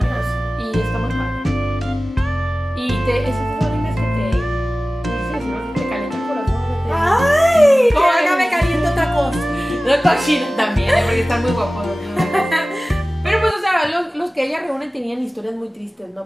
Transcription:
0.01 0.59 A#1 medium
0.01 0.66 A#2 medium
0.01 2.18 F4 medium
0.01 0.70 D5 medium
0.01 kick loud
0.01 ride medium
0.73 1.35 A1 medium
0.73 1.38 F3 medium
0.73 1.20 D4 medium
0.73 1.21 F4 medium
0.73 1.21 A#4 medium
0.73 1.09 C5 medium
0.73 ride medium
1.10 1.82 C4 medium
1.10 1.45 C5 medium
1.45 2.07 G1 medium
1.45 2.10 F2 medium
1.45 1.92 D4 medium
1.45 2.14 D4 medium
1.45 1.92 F4 medium
1.45 1.92 A4 medium
1.45 1.81 D5 medium
1.45 snare medium
1.45 ride soft
1.81 3.26 C4 medium
1.81 1.91 F5 medium
1.81 ride medium
2.17 2.75 F1 medium
2.17 2.82 F2 medium
2.17 4.29 A4 medium
2.17 2.91 D5 loud
2.17 kick loud
2.17 ride medium
2.88 3.50 G1 medium
2.88 3.54 F3 medium
2.88 3.35 C4 medium
2.88 3.36 F4 medium
2.88 3.36 A4 medium
2.88 3.26 C5 medium
2.88 ride medium
3.24 4.29 A3 medium
3.24 3.92 A4 medium
3.60 4.22 A1 medium
3.60 3.96 G2 medium
3.60 4.07 C4 medium
3.60 4.07 F4 medium
3.60 4.07 A4 medium
3.60 snare medium
3.60 ride medium
3.97 4.32 A2 medium
3.97 4.30 C5 medium
4.32 6.06 A#1 medium
4.32 4.97 A#2 medium
4.32 6.48 F4 medium
4.32 5.04 D5 medium
4.32 kick loud
4.32 ride medium
5.04 5.68 F3 medium
5.04 5.51 D4 medium
5.04 5.51 F4 medium
5.04 5.51 A#4 medium
5.04 5.34 C5 medium
5.04 ride medium
5.34 5.40 A4 medium
5.40 6.12 C4 medium
5.40 5.75 A#4 medium
5.75 6.40 F2 medium
5.75 6.22 D4 medium
5.75 6.44 D4 medium
5.75 6.22 F4 medium
5.75 6.10 C5 medium
5.75 6.22 C5 medium
5.75 snare medium
5.75 ride soft
6.10 6.44 C4 medium
6.10 8.22 A4 medium
6.10 ride medium
6.47 7.63 F1 medium
6.47 7.12 F2 medium
6.47 7.86 G4 medium
6.47 kick medium
6.47 ride medium
7.18 7.83 F3 medium
7.18 7.65 C4 medium
7.18 7.66 F4 medium
7.18 7.66 A4 medium
7.18 ride medium
7.55 7.86 A3 medium
7.90 8.46 C5 medium
7.90 kick medium
7.90 crash medium
8.46 8.65 A#4 medium
8.61 10.35 A#1 medium
8.61 9.26 A#2 medium
8.61 9.69 F4 medium
8.61 8.96 D5 medium
8.61 kick loud
8.61 ride medium
8.98 10.04 D4 medium
8.98 9.31 F5 medium
9.33 9.98 F3 medium
9.33 9.80 D4 medium
9.33 9.80 F4 medium
9.33 9.80 A#4 medium
9.33 9.88 D5 medium
9.33 ride medium
9.70 10.76 F4 medium
9.88 10.05 C5 medium
10.04 10.69 F3 medium
10.04 10.23 C4 medium
10.04 10.51 D4 medium
10.04 10.51 F4 medium
10.04 10.51 A#4 medium
10.04 10.72 C5 medium
10.04 snare medium
10.04 ride medium
10.23 10.76 D4 soft
10.76 12.49 F1 medium
10.76 11.41 A#2 medium
10.76 11.82 F4 medium
10.76 12.15 A#4 medium
10.76 kick loud
10.76 ride medium
11.12 11.29 C4 medium
11.29 12.18 D4 soft
11.47 12.12 F3 medium
11.47 11.94 D4 medium
11.47 11.94 F4 medium
11.47 11.94 A#4 medium
11.47 ride medium
11.84 12.90 F4 medium
12.19 12.83 F3 medium
12.19 12.65 D4 medium
12.19 12.86 D4 medium
12.19 12.66 F4 medium
12.19 12.66 A4 medium
12.19 12.92 C5 medium
12.19 snare medium
12.19 ride medium
12.90 13.51 D#2 medium
12.90 13.51 D#3 medium
12.90 13.26 G4 medium
12.90 13.00 D5 loud
12.90 kick loud
12.90 ride medium
13.26 13.51 G4 medium
13.26 13.51 D#5 medium

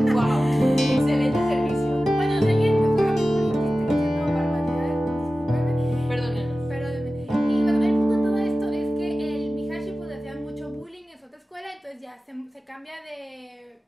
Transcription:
0.00 0.95 D2 medium
0.00 0.21 A2 medium
0.00 0.20 D3 medium
0.00 0.59 A3 soft
0.00 0.60 C4 soft
0.22 1.32 D3 medium
0.22 0.92 F4 soft
0.59 0.78 G3 soft
0.59 0.87 C4 medium
0.78 0.96 A3 soft
0.89 0.96 C4 medium
0.96 3.49 D2 medium
0.96 1.33 D4 medium
1.33 4.27 D3 medium
1.33 1.68 F4 medium
1.69 2.05 F4 medium
2.06 2.41 G4 medium
2.41 3.89 A2 medium
2.41 2.96 A4 medium
2.78 3.89 A3 soft
2.98 3.16 G4 medium
3.16 3.52 F4 medium
3.51 3.87 D2 medium
3.51 3.89 D4 medium
3.88 7.21 E2 medium
3.88 7.28 D4 medium
4.27 7.22 E3 medium
4.67 5.06 B3 soft
5.07 5.91 B3 soft
5.48 7.22 B2 soft
5.92 6.36 B3 soft
6.37 7.23 B3 soft
7.28 10.78 D2 soft
7.28 10.80 D3 soft
7.28 10.82 A3 soft
7.34 10.32 D4 medium

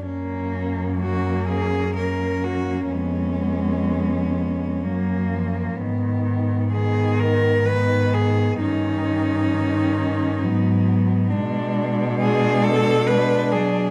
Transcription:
0.04 2.88 F#2 soft
0.04 0.98 A#3 soft
0.04 0.99 C#4 soft
1.00 1.95 A#3 soft
1.00 1.95 C#4 soft
1.00 1.46 F#4 medium
1.49 1.96 G#4 medium
1.96 2.94 A#3 soft
1.96 2.92 C#4 soft
1.96 2.46 A#4 medium
2.44 2.89 F#4 medium
2.89 4.87 F2 soft
2.89 4.86 G#3 soft
2.89 4.84 B3 soft
2.89 5.75 C#4 medium
4.84 5.79 F#2 soft
4.84 5.33 F#3 soft
4.84 5.78 A#3 soft
5.34 5.82 F3 soft
5.77 8.56 G#2 medium
5.77 6.73 D#3 soft
5.77 6.72 B3 soft
6.72 7.66 D#3 medium
6.72 7.66 B3 medium
6.72 7.21 G#4 medium
7.20 7.67 A#4 medium
7.65 8.59 D#3 medium
7.65 8.15 B4 medium
7.69 8.60 B3 medium
8.14 8.60 G#4 medium
8.60 10.43 G2 medium
8.60 9.49 D#3 soft
8.60 10.46 C#4 medium
8.60 11.28 D#4 medium
9.51 10.43 D#3 medium
10.41 11.33 G#2 medium
10.41 11.31 F#3 medium
10.41 11.31 B3 medium
11.30 13.91 B2 medium
11.30 12.19 G#3 medium
11.30 12.19 D4 medium
12.20 13.06 G#3 medium
12.20 13.06 D4 medium
12.20 12.65 G#4 medium
12.63 13.09 A4 loud
13.07 13.54 G#3 medium
13.07 13.91 D4 medium
13.07 13.53 B4 medium
13.52 13.91 F#3 soft
13.52 13.91 G#4 medium

